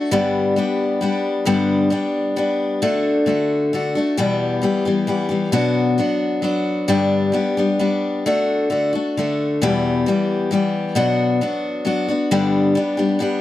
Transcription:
Already playing: A3 D4 F#4
0.11 G2 D3 G3 B3 D4 G4
0.56 G3 B3 D4 G4
1.01 G3 B3 D4 G4
1.45 G2 D3 G3 B3 D4 G4
1.90 G3 B3 D4 G4
2.36 G3 B3 D4 G4
2.82 D3 A3 D4 F#4
3.26 D3 A3 D4 F#4
3.73 D3 A3 D4 F#4
3.95 A3 D4 F#4
4.17 E2 B2 E3 G3 B3 G4
4.62 E3 G3 B3 G4
4.85 E3 G3 B3 G4
5.07 E3 G3 B3 G4
5.29 E3 G3 B3 G4
5.52 B2 F#3 B3 D4 F#4
5.98 F#3 B3 D4 F#4
6.42 F#3 B3 D4 F#4
6.88 G2 D3 G3 B3 D4 G4
7.32 G3 B3 D4 G4
7.57 G3 B3 D4 G4
7.79 G3 B3 D4 G4
8.26 D3 A3 D4 F#4
8.70 D3 A3 D4 F#4
8.93 A3 D4 F#4
9.17 D3 A3 D4 F#4
9.62 E2 B2 E3 G3 B3 G4
10.06 E3 G3 B3 G4
10.51 E3 G3 B3 G4
10.95 B2 F#3 B3 D4 F#4
11.41 F#3 B3 D4 F#4
11.85 F#3 B3 D4 F#4
12.08 B3 D4 F#4
12.31 G2 D3 G3 B3 D4 G4
12.75 G3 B3 D4 G4
12.97 G3 B3 D4 G4
13.19 G3 B3 D4 G4

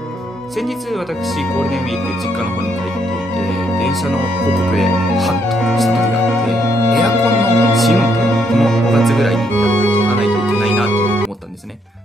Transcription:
Already playing: B2 D#3 B4
0.14 F#3
0.33 B3
0.54 D#4
0.74 B3
0.94 F#3
1.12 F#2 A#3 C#5 A#5
1.30 C#4 A#4
1.48 A#3 C#5
1.67 C#4 A#4
1.85 A#3 C#5 D#6
2.04 C#4 A#4
2.22 F#2 A#3 C#5 C#6
2.42 C#4 A#4
2.58 A#3 C#5 D#6
2.70 C#6
2.76 C#4 A#4 B5
2.87 C#6
2.94 A#3 C#5 B5
3.12 C#4 A#4
3.31 F#2 A#3 C#5 A#5
3.49 C#4 A#4
3.67 A#3 C#5 A#5
3.85 C#4 A#4
4.04 A#3 C#5 B5
4.21 C#4 A#4
4.39 F#2 A#3 C#5
4.55 C#4 A#4
4.75 A#3 C#5 A#5
4.91 C#4 A#4
5.07 A#3 C#5 G#5
5.26 C#4 A#4
5.42 A#2 A#3 C#5 F#5
5.60 C#4 A#4
5.77 A#3 C#5
5.94 C#4 A#4
6.11 A#3 C#5
6.28 C#4 A#4
6.45 A#2 A#3 C#5 F5
6.61 C#4 A#4
6.78 A#3 C#5
6.96 C#4 A#4
7.13 A#3 C#5
7.31 C#4 A#4
7.46 A#2 A#3 C#5
7.63 C#4 A#4
7.81 A#3 C#5
7.97 C#4 A#4
8.14 A#3 C#5
8.31 C#4 A#4
8.48 A#2 A#3 C#5
8.65 C#4 A#4
8.83 A#3 C#5
8.99 C#4 A#4
9.16 A#3 C#5
9.33 C#4 A#4
9.50 G#2 G#4 B4 C#6
9.66 F#4 G#4
9.82 G#4 B4
10.00 F#4
10.05 G#4
10.17 G#4 B4 B5
10.35 F#4 G#4
10.51 G#2 G#4 B4 D#6
10.69 F#4 G#4
10.86 G#4 B4 C#6
11.05 F#4 G#4
11.21 G#4 B5

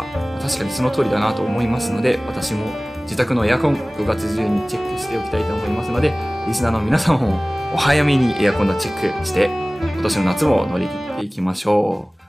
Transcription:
Already playing: D2 A2 D3 D4
0.15 C4, tabla na, tabla ge
0.47 A2 D4, tabla te
0.52 C4
0.60 D4
0.79 C4, tabla na
1.10 D3
1.45 A#3, tabla tin
1.73 D3
1.77 tabla na
2.10 C4, tabla te
2.26 tabla te
2.35 D2
2.42 D4, tabla ke
2.59 tabla te
2.74 tabla na
2.95 A2
3.41 E4, tabla tin, tabla ge
3.56 D3
3.72 D4, tabla na
3.80 C4
3.87 D4
4.05 E4, tabla tin, tabla ge
4.16 D3
4.38 F#4, tabla na
4.69 F#4, tabla te
4.77 D2
4.85 tabla te
5.01 G4, tabla ke
5.17 tabla te
5.33 A4, tabla na, tabla ge
5.39 A2
5.65 F#4, tabla ge
5.96 G4, tabla tin, tabla ge
6.01 A2
6.60 D3, tabla tin, tabla ge
6.94 tabla na
7.10 tabla ke
7.19 D3
7.26 G4, tabla tin, tabla ge
7.80 D2
7.89 F#4, tabla na, tabla ge
8.21 G4
8.39 A2
8.51 A4, tabla na, tabla ge
8.83 G4
8.98 D3
9.16 G4, tabla tin, tabla ge
9.27 F#4
9.58 D3
9.80 E4, tabla tin, tabla ge
9.88 D4
9.94 E4
10.12 D4, tabla na
10.19 D2
10.44 C4, tabla na, tabla ge
10.76 D4
10.80 A2
11.08 C4, tabla na

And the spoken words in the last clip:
まあ確かにその通りだなと思いますので私も自宅のエアコン5月中にチェックしておきたいと思いますのでリスナーの皆様も お早めにエアコンのチェックして今年の夏も乗り切っていきましょう。